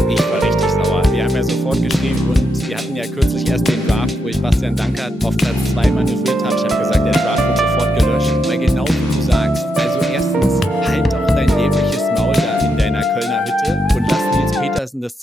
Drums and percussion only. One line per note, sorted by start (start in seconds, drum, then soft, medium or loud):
0.17 finger snap medium
0.17 snare loud
0.17 closed hi-hat medium
0.17 shaker medium
0.41 closed hi-hat soft
0.41 shaker soft
0.61 closed hi-hat soft
0.84 closed hi-hat soft
0.84 shaker soft
1.03 kick loud
1.03 closed hi-hat medium
1.03 shaker medium
1.28 closed hi-hat soft
1.28 shaker soft
1.49 closed hi-hat medium
1.71 closed hi-hat soft
1.71 shaker medium
1.91 finger snap medium
1.91 snare loud
1.91 closed hi-hat medium
1.91 shaker medium
2.14 closed hi-hat soft
2.14 shaker soft
2.34 kick medium
2.34 closed hi-hat medium
2.34 shaker soft
2.58 closed hi-hat soft
2.58 shaker soft
2.62 snare soft
2.77 closed hi-hat medium
2.77 shaker medium
3.03 closed hi-hat soft
3.03 shaker soft
3.22 kick loud
3.22 closed hi-hat medium
3.22 shaker soft
3.46 closed hi-hat medium
3.46 shaker medium
3.66 finger snap medium
3.66 snare loud
3.66 closed hi-hat medium
3.66 shaker medium
3.89 kick medium
3.89 closed hi-hat soft
3.89 shaker soft
4.09 closed hi-hat medium
4.33 closed hi-hat soft
4.33 shaker soft
4.52 kick loud
4.52 closed hi-hat medium
4.52 shaker medium
4.77 snare soft
4.77 closed hi-hat soft
4.77 shaker soft
4.97 closed hi-hat medium
5.21 closed hi-hat soft
5.21 shaker soft
5.39 finger snap medium
5.39 snare loud
5.39 closed hi-hat medium
5.39 shaker medium
5.62 closed hi-hat soft
5.62 shaker soft
5.82 kick loud
5.82 closed hi-hat medium
5.82 shaker soft
6.06 closed hi-hat soft
6.06 shaker soft
6.26 closed hi-hat medium
6.26 shaker medium
6.50 closed hi-hat soft
6.50 shaker soft
6.69 closed hi-hat medium
6.69 shaker soft
6.93 kick medium
6.93 closed hi-hat medium
6.93 shaker medium
7.13 finger snap medium
7.13 snare loud
7.13 closed hi-hat medium
7.13 shaker medium
7.36 closed hi-hat soft
7.36 shaker soft
7.56 closed hi-hat medium
7.80 closed hi-hat medium
7.80 shaker soft
8.00 kick loud
8.00 closed hi-hat medium
8.00 shaker medium
8.24 snare soft
8.24 closed hi-hat soft
8.24 shaker soft
8.44 closed hi-hat medium
8.68 kick medium
8.68 closed hi-hat soft
8.68 shaker medium
8.87 finger snap medium
8.87 snare loud
8.87 closed hi-hat medium
8.87 shaker medium
9.10 closed hi-hat medium
9.10 shaker soft
9.30 kick medium
9.30 closed hi-hat medium
9.30 shaker soft
9.55 closed hi-hat soft
9.55 shaker soft
9.75 snare medium
9.75 shaker medium
9.99 snare medium
9.99 shaker soft
10.19 shaker soft
10.42 high tom medium
10.42 shaker medium
10.62 finger snap medium
10.62 mid tom medium
10.62 shaker medium
10.86 shaker soft
11.05 floor tom medium
11.29 floor tom loud
11.29 shaker soft
11.48 kick loud
11.48 closed hi-hat medium
11.48 shaker medium
11.71 snare soft
11.71 closed hi-hat soft
11.71 shaker soft
11.91 closed hi-hat medium
11.91 shaker soft
12.16 closed hi-hat soft
12.16 shaker medium
12.34 finger snap medium
12.34 snare loud
12.34 closed hi-hat medium
12.34 shaker medium
12.58 closed hi-hat soft
12.58 shaker soft
12.80 kick medium
12.80 closed hi-hat medium
13.01 closed hi-hat soft
13.01 shaker soft
13.22 closed hi-hat medium
13.22 shaker medium
13.46 closed hi-hat soft
13.46 shaker soft
13.65 closed hi-hat medium
13.65 shaker soft
13.89 kick medium
13.89 closed hi-hat medium
13.89 shaker medium
14.09 finger snap medium
14.09 snare loud
14.09 closed hi-hat medium
14.09 shaker medium
14.32 closed hi-hat soft
14.32 shaker soft
14.53 closed hi-hat medium